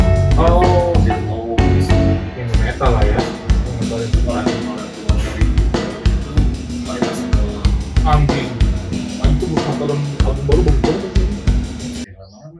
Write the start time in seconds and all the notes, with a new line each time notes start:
0.00 F#1 F#3 F#4 A4 E5, low conga
0.16 F#1, closed hi-hat
0.31 muted clean electric guitar stroke, kick, closed hi-hat, muted conga, high conga
0.46 A1 A3, muted clean electric guitar stroke, kick, closed hi-hat
0.62 F#1 F#4 A4 F#5, snare
0.79 closed hi-hat
0.94 F#2 A3, muted clean electric guitar stroke, kick, closed hi-hat, muted conga
1.10 F#4 A4 F#5, closed hi-hat
1.58 F#1 F#3 A3 C#4 F#4 A4 F#5, kick, snare, crash
1.89 F#1 F#3 A3 C#4 E4 F#4 A4 E5, kick, snare, crash
2.54 kick, closed hi-hat, low conga
2.70 closed hi-hat
2.85 kick, closed hi-hat, muted conga, high conga
3.02 kick, closed hi-hat
3.17 snare, muted conga
3.35 closed hi-hat
3.49 kick, closed hi-hat, muted conga, low conga
3.66 closed hi-hat
3.81 closed hi-hat, muted conga, high conga, low conga
3.98 closed hi-hat
4.13 kick, closed hi-hat, high conga
4.29 closed hi-hat, high conga
4.45 snare, muted conga
4.61 closed hi-hat, high conga
4.76 closed hi-hat, muted conga
4.93 closed hi-hat
5.09 kick, closed hi-hat, muted conga, low conga
5.25 closed hi-hat
5.40 kick, closed hi-hat, high conga
5.58 kick, closed hi-hat
5.74 snare, muted conga
5.90 closed hi-hat
6.05 kick, closed hi-hat, muted conga, low conga
6.21 closed hi-hat
6.37 kick, closed hi-hat, high conga, low conga
6.54 closed hi-hat
6.69 closed hi-hat, muted conga, high conga
6.85 closed hi-hat, high conga
7.02 snare, muted conga
7.17 closed hi-hat, high conga
7.33 kick, closed hi-hat, muted conga
7.49 closed hi-hat
7.65 kick, closed hi-hat, muted conga, low conga
7.80 closed hi-hat
7.96 kick, closed hi-hat, muted conga, high conga
8.13 kick, closed hi-hat
8.29 snare
8.45 closed hi-hat
8.60 kick, closed hi-hat, muted conga, low conga
8.76 closed hi-hat
8.92 closed hi-hat, muted conga, high conga, low conga
9.08 closed hi-hat
9.23 kick, closed hi-hat, muted conga, high conga
9.40 closed hi-hat, high conga
9.56 snare, muted conga
9.72 closed hi-hat, high conga
9.88 closed hi-hat, muted conga
10.04 closed hi-hat
10.20 kick, closed hi-hat, muted conga, low conga
10.36 closed hi-hat
10.52 kick, closed hi-hat, muted conga, high conga
10.68 kick, closed hi-hat
10.84 snare, muted conga
11.00 closed hi-hat
11.15 kick, closed hi-hat, low conga
11.31 closed hi-hat
11.47 kick, closed hi-hat, muted conga, high conga, low conga
11.64 closed hi-hat
11.79 closed hi-hat, muted conga, high conga
11.95 closed hi-hat, high conga